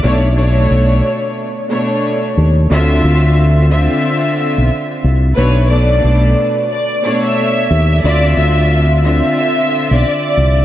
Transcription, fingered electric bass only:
X:1
M:4/4
L:1/16
Q:"Swing 16ths" 1/4=90
K:Bm
V:1 name="Fingered electric bass" clef=bass
B,,,4 B,,,2 z8 ^D,,2 | D,,2 D,,4- D,, z4 B,,, z2 =C,,2 | B,,,4 B,,,2 z8 ^D,,2 | D,,2 D,,4- D,, z4 B,,, z2 =C,,2 |]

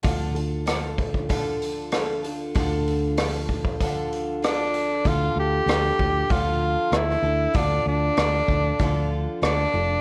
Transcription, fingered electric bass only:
X:1
M:4/4
L:1/8
Q:1/4=96
K:Dm
V:1 name="Fingered electric bass" clef=bass
D,,8 | D,,8 | D,, D,, D,, D,, D,,2 D,, D,, | D,, D,, D,, D,, D,,2 D,, F,,, |]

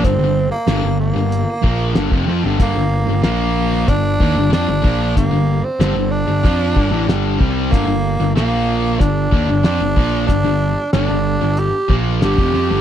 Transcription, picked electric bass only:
X:1
M:4/4
L:1/16
Q:1/4=94
K:Gm
V:1 name="Picked electric bass" clef=bass
G,,, G,,,2 z G,,, G,,,2 G,,,2 z B,,,2 G,,, F,,, F,, G,,, | G,,, G,,,2 G,,, B,,,4 G,,,2 E,, G,,, F,, G,,, B,,,2 | G,,, G,,,2 z G,,, G,,,2 G,,, F,,2 G,,, A,,, G,,,2 C,,2 | G,,, G,,,2 G,,, B,,,4 G,,,2 E,, G,,, F,, G,,, B,,,2 |
G,,, G,,,2 z G,,, G,,,2 G,,,2 z B,,,2 G,,, F,,, F,, G,,, |]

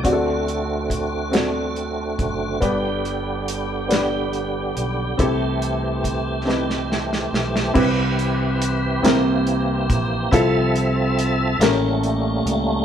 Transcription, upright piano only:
X:1
M:6/8
L:1/8
Q:3/8=47
K:C
V:1 name="Upright piano"
[CD^FGA]2 z [CDFA]2 z | [B,DGB]2 z [B,DGB]2 z | [CEGA]2 z [C_E=EGB]2 z | [CEGB]2 z [CEG_B]2 z |
[CEFA]2 z [^CGA_B]2 z |]
V:2 name="Upright piano" clef=bass
D,3 z3 | G,,3 z3 | C,3 z3 | C,3 C,3 |
C,3 A,,3 |]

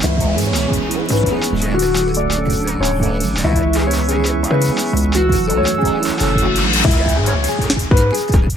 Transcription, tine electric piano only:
X:1
M:4/4
L:1/8
Q:1/4=141
K:C#phr
V:1 name="Tine electric piano"
E, G, B, C E C B, G, | D, F, A, C D C A, F, | E, G, B, C E C B, G, | E, F, A, C E C A, F, |
z8 |]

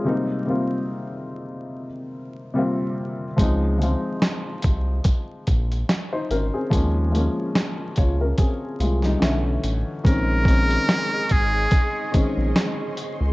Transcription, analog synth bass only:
X:1
M:4/4
L:1/16
Q:"Swing 16ths" 1/4=72
K:Bbdor
V:1 name="Analog synth bass" clef=bass
z16 | D,,3 z3 C,,2 z2 B,,,2 z2 A,,, z | E,,3 z3 D,,2 z2 C,,2 =B,,,2 =A,,, z | B,,,4 z2 A,,,2 z3 B,,, z3 D,, |]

